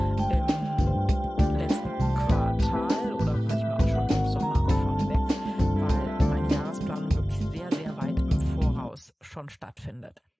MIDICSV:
0, 0, Header, 1, 8, 480
1, 0, Start_track
1, 0, Tempo, 603015
1, 1824, Time_signature, 4, 2, 24, 8
1, 7072, End_track
2, 0, Start_track
2, 0, Title_t, "Vibraphone"
2, 0, Program_c, 0, 11
2, 0, Note_on_c, 0, 81, 100
2, 154, Note_on_c, 0, 79, 101
2, 165, Note_off_c, 0, 81, 0
2, 1604, Note_on_c, 0, 81, 90
2, 1631, Note_off_c, 0, 79, 0
2, 1818, Note_off_c, 0, 81, 0
2, 1848, Note_on_c, 0, 79, 94
2, 1950, Note_off_c, 0, 79, 0
2, 2089, Note_on_c, 0, 81, 88
2, 2524, Note_off_c, 0, 81, 0
2, 2788, Note_on_c, 0, 76, 92
2, 3147, Note_on_c, 0, 78, 107
2, 3156, Note_off_c, 0, 76, 0
2, 3515, Note_off_c, 0, 78, 0
2, 3522, Note_on_c, 0, 82, 109
2, 3684, Note_off_c, 0, 82, 0
2, 3697, Note_on_c, 0, 83, 70
2, 3747, Note_off_c, 0, 83, 0
2, 3763, Note_on_c, 0, 81, 103
2, 5160, Note_off_c, 0, 81, 0
2, 7072, End_track
3, 0, Start_track
3, 0, Title_t, "Clean electric guitar"
3, 0, Program_c, 1, 27
3, 1107, Note_on_c, 1, 67, 70
3, 1110, Note_on_c, 1, 62, 57
3, 1220, Note_off_c, 1, 67, 0
3, 1222, Note_off_c, 1, 62, 0
3, 1229, Note_on_c, 1, 69, 77
3, 1237, Note_on_c, 1, 64, 62
3, 1341, Note_off_c, 1, 69, 0
3, 1345, Note_off_c, 1, 64, 0
3, 1349, Note_on_c, 1, 71, 82
3, 1353, Note_on_c, 1, 65, 69
3, 1461, Note_off_c, 1, 71, 0
3, 1463, Note_off_c, 1, 65, 0
3, 1474, Note_on_c, 1, 72, 77
3, 1481, Note_on_c, 1, 67, 64
3, 1697, Note_off_c, 1, 72, 0
3, 1701, Note_off_c, 1, 67, 0
3, 1716, Note_on_c, 1, 74, 73
3, 1722, Note_on_c, 1, 69, 65
3, 1938, Note_off_c, 1, 74, 0
3, 1941, Note_off_c, 1, 69, 0
3, 4584, Note_on_c, 1, 69, 74
3, 4588, Note_on_c, 1, 64, 63
3, 4695, Note_off_c, 1, 64, 0
3, 4697, Note_off_c, 1, 69, 0
3, 4698, Note_on_c, 1, 72, 75
3, 4705, Note_on_c, 1, 67, 65
3, 4814, Note_off_c, 1, 72, 0
3, 4817, Note_off_c, 1, 67, 0
3, 4826, Note_on_c, 1, 76, 79
3, 4831, Note_on_c, 1, 71, 68
3, 4938, Note_off_c, 1, 76, 0
3, 4941, Note_off_c, 1, 71, 0
3, 4945, Note_on_c, 1, 74, 73
3, 4951, Note_on_c, 1, 69, 60
3, 5058, Note_off_c, 1, 74, 0
3, 5060, Note_off_c, 1, 69, 0
3, 5068, Note_on_c, 1, 67, 55
3, 5070, Note_on_c, 1, 72, 57
3, 5635, Note_off_c, 1, 72, 0
3, 5636, Note_off_c, 1, 67, 0
3, 7072, End_track
4, 0, Start_track
4, 0, Title_t, "Reed electric piano"
4, 0, Program_c, 2, 4
4, 0, Note_on_c, 2, 57, 100
4, 0, Note_on_c, 2, 62, 92
4, 0, Note_on_c, 2, 65, 90
4, 0, Note_on_c, 2, 67, 94
4, 0, Note_on_c, 2, 72, 109
4, 37, Control_c, 2, 64, 127
4, 561, Note_off_c, 2, 57, 0
4, 563, Note_off_c, 2, 62, 0
4, 565, Note_off_c, 2, 65, 0
4, 569, Note_off_c, 2, 67, 0
4, 573, Note_off_c, 2, 72, 0
4, 619, Note_on_c, 2, 57, 74
4, 628, Note_on_c, 2, 62, 65
4, 635, Note_on_c, 2, 65, 63
4, 639, Note_on_c, 2, 67, 65
4, 644, Note_on_c, 2, 71, 59
4, 687, Note_off_c, 2, 71, 0
4, 693, Note_on_c, 2, 72, 76
4, 1064, Note_off_c, 2, 57, 0
4, 1068, Note_off_c, 2, 62, 0
4, 1071, Note_off_c, 2, 65, 0
4, 1073, Note_off_c, 2, 67, 0
4, 1092, Note_on_c, 2, 57, 85
4, 1098, Note_on_c, 2, 62, 80
4, 1100, Note_off_c, 2, 72, 0
4, 1103, Note_on_c, 2, 65, 82
4, 1109, Note_on_c, 2, 67, 76
4, 1120, Note_on_c, 2, 74, 93
4, 1760, Note_off_c, 2, 57, 0
4, 1763, Note_off_c, 2, 62, 0
4, 1765, Note_off_c, 2, 65, 0
4, 1768, Note_off_c, 2, 67, 0
4, 1774, Note_off_c, 2, 74, 0
4, 1820, Note_on_c, 2, 57, 98
4, 1827, Note_on_c, 2, 60, 91
4, 1835, Control_c, 2, 64, 0
4, 1835, Note_on_c, 2, 64, 99
4, 1841, Note_on_c, 2, 67, 94
4, 1846, Note_on_c, 2, 71, 112
4, 1976, Control_c, 2, 64, 127
4, 2153, Note_off_c, 2, 57, 0
4, 2156, Note_off_c, 2, 60, 0
4, 2160, Note_off_c, 2, 64, 0
4, 2163, Note_off_c, 2, 67, 0
4, 2166, Note_off_c, 2, 71, 0
4, 2172, Note_on_c, 2, 57, 83
4, 2176, Note_on_c, 2, 60, 75
4, 2189, Note_on_c, 2, 64, 74
4, 2189, Note_on_c, 2, 67, 78
4, 2197, Note_on_c, 2, 71, 85
4, 2950, Note_off_c, 2, 57, 0
4, 2952, Note_off_c, 2, 60, 0
4, 2958, Note_off_c, 2, 64, 0
4, 2958, Note_off_c, 2, 67, 0
4, 2962, Note_off_c, 2, 71, 0
4, 3009, Note_on_c, 2, 57, 78
4, 3017, Note_on_c, 2, 60, 67
4, 3020, Note_on_c, 2, 64, 64
4, 3027, Note_on_c, 2, 67, 66
4, 3034, Note_on_c, 2, 71, 84
4, 3245, Note_off_c, 2, 60, 0
4, 3249, Note_on_c, 2, 56, 76
4, 3255, Note_off_c, 2, 57, 0
4, 3255, Note_on_c, 2, 60, 75
4, 3261, Note_off_c, 2, 64, 0
4, 3262, Note_on_c, 2, 63, 68
4, 3264, Note_off_c, 2, 67, 0
4, 3264, Note_on_c, 2, 66, 66
4, 3268, Note_off_c, 2, 71, 0
4, 3272, Note_on_c, 2, 70, 86
4, 3273, Control_c, 2, 64, 0
4, 3394, Control_c, 2, 64, 127
4, 3697, Note_off_c, 2, 56, 0
4, 3700, Note_off_c, 2, 60, 0
4, 3703, Note_off_c, 2, 63, 0
4, 3705, Note_off_c, 2, 66, 0
4, 3709, Note_off_c, 2, 70, 0
4, 3720, Note_on_c, 2, 55, 99
4, 3725, Note_on_c, 2, 60, 93
4, 3727, Note_on_c, 2, 62, 89
4, 3737, Note_on_c, 2, 65, 89
4, 3746, Note_on_c, 2, 69, 111
4, 3752, Control_c, 2, 64, 0
4, 3887, Control_c, 2, 64, 127
4, 4393, Note_off_c, 2, 55, 0
4, 4396, Note_off_c, 2, 60, 0
4, 4397, Note_off_c, 2, 62, 0
4, 4402, Note_off_c, 2, 65, 0
4, 4406, Note_off_c, 2, 69, 0
4, 4444, Note_on_c, 2, 55, 81
4, 4448, Note_on_c, 2, 60, 72
4, 4457, Note_on_c, 2, 62, 78
4, 4460, Note_on_c, 2, 65, 75
4, 4468, Note_on_c, 2, 69, 88
4, 4895, Note_off_c, 2, 55, 0
4, 4896, Note_off_c, 2, 60, 0
4, 4901, Note_off_c, 2, 62, 0
4, 4902, Note_off_c, 2, 65, 0
4, 4906, Note_off_c, 2, 69, 0
4, 4927, Note_on_c, 2, 55, 79
4, 4935, Note_on_c, 2, 60, 75
4, 4937, Note_on_c, 2, 62, 75
4, 4942, Note_on_c, 2, 65, 77
4, 4948, Note_on_c, 2, 69, 95
4, 5597, Note_off_c, 2, 55, 0
4, 5601, Note_off_c, 2, 60, 0
4, 5602, Note_off_c, 2, 62, 0
4, 5605, Note_off_c, 2, 65, 0
4, 5608, Note_off_c, 2, 69, 0
4, 5672, Control_c, 2, 64, 0
4, 5814, Control_c, 2, 64, 127
4, 6380, Note_on_c, 2, 53, 55
4, 6381, Note_on_c, 2, 57, 51
4, 6387, Note_on_c, 2, 60, 59
4, 6701, Note_off_c, 2, 53, 0
4, 6702, Note_off_c, 2, 57, 0
4, 6705, Note_off_c, 2, 60, 0
4, 7072, End_track
5, 0, Start_track
5, 0, Title_t, "Tonewheel organ"
5, 0, Program_c, 3, 16
5, 0, Note_on_c, 3, 55, 61
5, 0, Note_on_c, 3, 57, 63
5, 0, Note_on_c, 3, 65, 77
5, 1808, Note_off_c, 3, 65, 0
5, 1810, Note_off_c, 3, 55, 0
5, 1823, Note_on_c, 3, 67, 75
5, 1825, Note_on_c, 3, 71, 66
5, 3235, Note_off_c, 3, 57, 0
5, 3248, Note_off_c, 3, 67, 0
5, 3248, Note_off_c, 3, 71, 0
5, 3263, Note_on_c, 3, 66, 84
5, 3264, Note_on_c, 3, 58, 72
5, 3266, Note_on_c, 3, 56, 70
5, 3738, Note_off_c, 3, 58, 0
5, 3738, Note_off_c, 3, 66, 0
5, 3739, Note_off_c, 3, 56, 0
5, 3741, Note_on_c, 3, 55, 66
5, 3746, Note_on_c, 3, 57, 67
5, 3747, Note_on_c, 3, 65, 81
5, 5642, Note_off_c, 3, 55, 0
5, 5645, Note_off_c, 3, 57, 0
5, 5645, Note_off_c, 3, 65, 0
5, 5677, Note_on_c, 3, 48, 63
5, 5678, Note_on_c, 3, 55, 58
5, 5680, Note_on_c, 3, 57, 58
5, 5684, Note_on_c, 3, 65, 75
5, 7072, Note_off_c, 3, 48, 0
5, 7072, Note_off_c, 3, 55, 0
5, 7072, Note_off_c, 3, 57, 0
5, 7072, Note_off_c, 3, 65, 0
5, 7072, End_track
6, 0, Start_track
6, 0, Title_t, "Fingered electric bass"
6, 0, Program_c, 4, 33
6, 0, Note_on_c, 4, 31, 97
6, 209, Note_off_c, 4, 31, 0
6, 627, Note_on_c, 4, 31, 89
6, 727, Note_off_c, 4, 31, 0
6, 753, Note_on_c, 4, 43, 102
6, 851, Note_off_c, 4, 43, 0
6, 1109, Note_on_c, 4, 38, 83
6, 1310, Note_off_c, 4, 38, 0
6, 1588, Note_on_c, 4, 36, 98
6, 1789, Note_off_c, 4, 36, 0
6, 1826, Note_on_c, 4, 33, 100
6, 2129, Note_off_c, 4, 33, 0
6, 2551, Note_on_c, 4, 33, 90
6, 2649, Note_off_c, 4, 33, 0
6, 2666, Note_on_c, 4, 45, 95
6, 3024, Note_on_c, 4, 33, 93
6, 3036, Note_off_c, 4, 45, 0
6, 3226, Note_off_c, 4, 33, 0
6, 3271, Note_on_c, 4, 32, 106
6, 3470, Note_off_c, 4, 32, 0
6, 3625, Note_on_c, 4, 30, 90
6, 3737, Note_off_c, 4, 30, 0
6, 3737, Note_on_c, 4, 31, 97
6, 4043, Note_off_c, 4, 31, 0
6, 4452, Note_on_c, 4, 31, 77
6, 4557, Note_off_c, 4, 31, 0
6, 4575, Note_on_c, 4, 43, 94
6, 4679, Note_off_c, 4, 43, 0
6, 4937, Note_on_c, 4, 38, 93
6, 5243, Note_off_c, 4, 38, 0
6, 5659, Note_on_c, 4, 31, 94
6, 5965, Note_off_c, 4, 31, 0
6, 6618, Note_on_c, 4, 38, 90
6, 6823, Note_off_c, 4, 38, 0
6, 6858, Note_on_c, 4, 35, 79
6, 6962, Note_off_c, 4, 35, 0
6, 7072, End_track
7, 0, Start_track
7, 0, Title_t, "Muted fingered electric bass strokes"
7, 267, Note_on_c, 9, 29, 49
7, 347, Note_off_c, 9, 29, 0
7, 990, Note_on_c, 9, 29, 50
7, 1069, Note_off_c, 9, 29, 0
7, 1472, Note_on_c, 9, 29, 49
7, 1551, Note_off_c, 9, 29, 0
7, 2192, Note_on_c, 9, 29, 49
7, 2272, Note_off_c, 9, 29, 0
7, 4096, Note_on_c, 9, 29, 49
7, 4176, Note_off_c, 9, 29, 0
7, 4820, Note_on_c, 9, 29, 49
7, 4900, Note_off_c, 9, 29, 0
7, 6022, Note_on_c, 9, 29, 43
7, 6102, Note_off_c, 9, 29, 0
7, 7072, End_track
8, 0, Start_track
8, 0, Title_t, "Drums"
8, 139, Note_on_c, 9, 42, 75
8, 140, Note_on_c, 9, 63, 79
8, 159, Note_on_c, 9, 54, 46
8, 218, Note_off_c, 9, 42, 0
8, 220, Note_off_c, 9, 63, 0
8, 238, Note_off_c, 9, 54, 0
8, 265, Note_on_c, 9, 36, 87
8, 344, Note_off_c, 9, 36, 0
8, 384, Note_on_c, 9, 42, 100
8, 387, Note_on_c, 9, 62, 31
8, 391, Note_on_c, 9, 38, 119
8, 394, Note_on_c, 9, 54, 85
8, 463, Note_off_c, 9, 42, 0
8, 467, Note_off_c, 9, 62, 0
8, 470, Note_off_c, 9, 38, 0
8, 474, Note_off_c, 9, 54, 0
8, 495, Note_on_c, 9, 63, 73
8, 508, Note_on_c, 9, 38, 37
8, 575, Note_off_c, 9, 63, 0
8, 587, Note_off_c, 9, 38, 0
8, 624, Note_on_c, 9, 36, 85
8, 624, Note_on_c, 9, 42, 59
8, 626, Note_on_c, 9, 64, 77
8, 637, Note_on_c, 9, 54, 50
8, 703, Note_off_c, 9, 42, 0
8, 704, Note_off_c, 9, 36, 0
8, 705, Note_off_c, 9, 64, 0
8, 717, Note_off_c, 9, 54, 0
8, 865, Note_on_c, 9, 63, 62
8, 866, Note_on_c, 9, 36, 101
8, 866, Note_on_c, 9, 42, 98
8, 945, Note_off_c, 9, 63, 0
8, 946, Note_off_c, 9, 36, 0
8, 946, Note_off_c, 9, 42, 0
8, 986, Note_on_c, 9, 62, 35
8, 1066, Note_off_c, 9, 62, 0
8, 1107, Note_on_c, 9, 36, 100
8, 1108, Note_on_c, 9, 63, 76
8, 1109, Note_on_c, 9, 42, 79
8, 1112, Note_on_c, 9, 54, 52
8, 1186, Note_off_c, 9, 36, 0
8, 1187, Note_off_c, 9, 63, 0
8, 1189, Note_off_c, 9, 42, 0
8, 1191, Note_off_c, 9, 54, 0
8, 1345, Note_on_c, 9, 42, 94
8, 1351, Note_on_c, 9, 62, 33
8, 1351, Note_on_c, 9, 63, 54
8, 1352, Note_on_c, 9, 54, 90
8, 1357, Note_on_c, 9, 38, 114
8, 1424, Note_off_c, 9, 42, 0
8, 1430, Note_off_c, 9, 62, 0
8, 1430, Note_off_c, 9, 63, 0
8, 1432, Note_off_c, 9, 54, 0
8, 1437, Note_off_c, 9, 38, 0
8, 1475, Note_on_c, 9, 62, 27
8, 1554, Note_off_c, 9, 62, 0
8, 1590, Note_on_c, 9, 63, 70
8, 1590, Note_on_c, 9, 64, 65
8, 1593, Note_on_c, 9, 46, 47
8, 1595, Note_on_c, 9, 54, 37
8, 1670, Note_off_c, 9, 63, 0
8, 1670, Note_off_c, 9, 64, 0
8, 1672, Note_off_c, 9, 46, 0
8, 1675, Note_off_c, 9, 54, 0
8, 1826, Note_on_c, 9, 42, 98
8, 1827, Note_on_c, 9, 36, 127
8, 1827, Note_on_c, 9, 64, 70
8, 1834, Note_on_c, 9, 54, 54
8, 1906, Note_off_c, 9, 36, 0
8, 1906, Note_off_c, 9, 42, 0
8, 1906, Note_off_c, 9, 64, 0
8, 1914, Note_off_c, 9, 54, 0
8, 2061, Note_on_c, 9, 36, 88
8, 2066, Note_on_c, 9, 63, 83
8, 2068, Note_on_c, 9, 42, 73
8, 2071, Note_on_c, 9, 54, 46
8, 2141, Note_off_c, 9, 36, 0
8, 2146, Note_off_c, 9, 63, 0
8, 2147, Note_off_c, 9, 42, 0
8, 2151, Note_off_c, 9, 54, 0
8, 2304, Note_on_c, 9, 42, 98
8, 2305, Note_on_c, 9, 54, 87
8, 2310, Note_on_c, 9, 62, 32
8, 2312, Note_on_c, 9, 38, 109
8, 2384, Note_off_c, 9, 42, 0
8, 2384, Note_off_c, 9, 54, 0
8, 2389, Note_off_c, 9, 62, 0
8, 2391, Note_off_c, 9, 38, 0
8, 2422, Note_on_c, 9, 63, 79
8, 2502, Note_off_c, 9, 63, 0
8, 2542, Note_on_c, 9, 46, 43
8, 2542, Note_on_c, 9, 64, 83
8, 2551, Note_on_c, 9, 54, 53
8, 2622, Note_off_c, 9, 46, 0
8, 2622, Note_off_c, 9, 64, 0
8, 2631, Note_off_c, 9, 54, 0
8, 2780, Note_on_c, 9, 42, 104
8, 2788, Note_on_c, 9, 62, 28
8, 2788, Note_on_c, 9, 63, 62
8, 2859, Note_off_c, 9, 42, 0
8, 2868, Note_off_c, 9, 62, 0
8, 2868, Note_off_c, 9, 63, 0
8, 3020, Note_on_c, 9, 36, 103
8, 3023, Note_on_c, 9, 42, 73
8, 3028, Note_on_c, 9, 54, 53
8, 3030, Note_on_c, 9, 63, 70
8, 3099, Note_off_c, 9, 36, 0
8, 3103, Note_off_c, 9, 42, 0
8, 3107, Note_off_c, 9, 54, 0
8, 3109, Note_off_c, 9, 63, 0
8, 3253, Note_on_c, 9, 42, 97
8, 3265, Note_on_c, 9, 38, 116
8, 3268, Note_on_c, 9, 62, 31
8, 3268, Note_on_c, 9, 63, 50
8, 3270, Note_on_c, 9, 54, 93
8, 3332, Note_off_c, 9, 42, 0
8, 3345, Note_off_c, 9, 38, 0
8, 3347, Note_off_c, 9, 62, 0
8, 3347, Note_off_c, 9, 63, 0
8, 3350, Note_off_c, 9, 54, 0
8, 3377, Note_on_c, 9, 42, 53
8, 3392, Note_on_c, 9, 62, 27
8, 3457, Note_off_c, 9, 42, 0
8, 3472, Note_off_c, 9, 62, 0
8, 3499, Note_on_c, 9, 42, 64
8, 3507, Note_on_c, 9, 54, 36
8, 3508, Note_on_c, 9, 63, 71
8, 3508, Note_on_c, 9, 64, 68
8, 3579, Note_off_c, 9, 42, 0
8, 3587, Note_off_c, 9, 54, 0
8, 3587, Note_off_c, 9, 63, 0
8, 3587, Note_off_c, 9, 64, 0
8, 3619, Note_on_c, 9, 42, 60
8, 3622, Note_on_c, 9, 36, 93
8, 3699, Note_off_c, 9, 42, 0
8, 3702, Note_off_c, 9, 36, 0
8, 3732, Note_on_c, 9, 42, 97
8, 3736, Note_on_c, 9, 36, 121
8, 3739, Note_on_c, 9, 54, 55
8, 3741, Note_on_c, 9, 64, 71
8, 3812, Note_off_c, 9, 42, 0
8, 3816, Note_off_c, 9, 36, 0
8, 3818, Note_off_c, 9, 54, 0
8, 3820, Note_off_c, 9, 64, 0
8, 3973, Note_on_c, 9, 42, 80
8, 3979, Note_on_c, 9, 54, 47
8, 3983, Note_on_c, 9, 63, 79
8, 4052, Note_off_c, 9, 42, 0
8, 4058, Note_off_c, 9, 54, 0
8, 4063, Note_off_c, 9, 63, 0
8, 4095, Note_on_c, 9, 36, 87
8, 4174, Note_off_c, 9, 36, 0
8, 4212, Note_on_c, 9, 42, 105
8, 4219, Note_on_c, 9, 38, 110
8, 4222, Note_on_c, 9, 54, 86
8, 4291, Note_off_c, 9, 42, 0
8, 4298, Note_off_c, 9, 38, 0
8, 4302, Note_off_c, 9, 54, 0
8, 4340, Note_on_c, 9, 38, 37
8, 4342, Note_on_c, 9, 62, 35
8, 4342, Note_on_c, 9, 63, 78
8, 4420, Note_off_c, 9, 38, 0
8, 4422, Note_off_c, 9, 62, 0
8, 4422, Note_off_c, 9, 63, 0
8, 4451, Note_on_c, 9, 42, 60
8, 4453, Note_on_c, 9, 36, 81
8, 4462, Note_on_c, 9, 64, 78
8, 4463, Note_on_c, 9, 54, 46
8, 4531, Note_off_c, 9, 42, 0
8, 4532, Note_off_c, 9, 36, 0
8, 4541, Note_off_c, 9, 64, 0
8, 4542, Note_off_c, 9, 54, 0
8, 4689, Note_on_c, 9, 42, 102
8, 4692, Note_on_c, 9, 36, 92
8, 4695, Note_on_c, 9, 54, 36
8, 4700, Note_on_c, 9, 62, 27
8, 4700, Note_on_c, 9, 63, 61
8, 4768, Note_off_c, 9, 42, 0
8, 4772, Note_off_c, 9, 36, 0
8, 4775, Note_off_c, 9, 54, 0
8, 4780, Note_off_c, 9, 62, 0
8, 4780, Note_off_c, 9, 63, 0
8, 4934, Note_on_c, 9, 36, 102
8, 4940, Note_on_c, 9, 42, 79
8, 4942, Note_on_c, 9, 63, 75
8, 4949, Note_on_c, 9, 54, 54
8, 5014, Note_off_c, 9, 36, 0
8, 5019, Note_off_c, 9, 42, 0
8, 5022, Note_off_c, 9, 63, 0
8, 5029, Note_off_c, 9, 54, 0
8, 5169, Note_on_c, 9, 42, 98
8, 5176, Note_on_c, 9, 62, 32
8, 5176, Note_on_c, 9, 63, 50
8, 5182, Note_on_c, 9, 38, 116
8, 5189, Note_on_c, 9, 54, 86
8, 5249, Note_off_c, 9, 42, 0
8, 5256, Note_off_c, 9, 62, 0
8, 5256, Note_off_c, 9, 63, 0
8, 5261, Note_off_c, 9, 38, 0
8, 5269, Note_off_c, 9, 54, 0
8, 5294, Note_on_c, 9, 42, 52
8, 5307, Note_on_c, 9, 62, 27
8, 5374, Note_off_c, 9, 42, 0
8, 5387, Note_off_c, 9, 62, 0
8, 5418, Note_on_c, 9, 63, 70
8, 5418, Note_on_c, 9, 64, 68
8, 5419, Note_on_c, 9, 42, 62
8, 5498, Note_off_c, 9, 63, 0
8, 5498, Note_off_c, 9, 64, 0
8, 5499, Note_off_c, 9, 42, 0
8, 5537, Note_on_c, 9, 42, 53
8, 5616, Note_off_c, 9, 42, 0
8, 5655, Note_on_c, 9, 42, 94
8, 5655, Note_on_c, 9, 62, 30
8, 5655, Note_on_c, 9, 64, 66
8, 5657, Note_on_c, 9, 36, 112
8, 5735, Note_off_c, 9, 42, 0
8, 5735, Note_off_c, 9, 62, 0
8, 5735, Note_off_c, 9, 64, 0
8, 5736, Note_off_c, 9, 36, 0
8, 5893, Note_on_c, 9, 63, 69
8, 5899, Note_on_c, 9, 42, 74
8, 5973, Note_off_c, 9, 63, 0
8, 5979, Note_off_c, 9, 42, 0
8, 6019, Note_on_c, 9, 42, 46
8, 6099, Note_off_c, 9, 42, 0
8, 6139, Note_on_c, 9, 42, 89
8, 6146, Note_on_c, 9, 38, 105
8, 6218, Note_off_c, 9, 42, 0
8, 6225, Note_off_c, 9, 38, 0
8, 6257, Note_on_c, 9, 62, 33
8, 6257, Note_on_c, 9, 63, 68
8, 6263, Note_on_c, 9, 38, 36
8, 6336, Note_off_c, 9, 62, 0
8, 6336, Note_off_c, 9, 63, 0
8, 6343, Note_off_c, 9, 38, 0
8, 6376, Note_on_c, 9, 42, 57
8, 6382, Note_on_c, 9, 64, 70
8, 6455, Note_off_c, 9, 42, 0
8, 6461, Note_off_c, 9, 64, 0
8, 6503, Note_on_c, 9, 36, 79
8, 6583, Note_off_c, 9, 36, 0
8, 6615, Note_on_c, 9, 42, 89
8, 6617, Note_on_c, 9, 36, 90
8, 6625, Note_on_c, 9, 63, 56
8, 6694, Note_off_c, 9, 42, 0
8, 6696, Note_off_c, 9, 36, 0
8, 6704, Note_off_c, 9, 63, 0
8, 6732, Note_on_c, 9, 42, 45
8, 6742, Note_on_c, 9, 62, 29
8, 6812, Note_off_c, 9, 42, 0
8, 6822, Note_off_c, 9, 62, 0
8, 6858, Note_on_c, 9, 36, 89
8, 6861, Note_on_c, 9, 42, 74
8, 6863, Note_on_c, 9, 63, 65
8, 6938, Note_off_c, 9, 36, 0
8, 6940, Note_off_c, 9, 42, 0
8, 6943, Note_off_c, 9, 63, 0
8, 7072, End_track
0, 0, End_of_file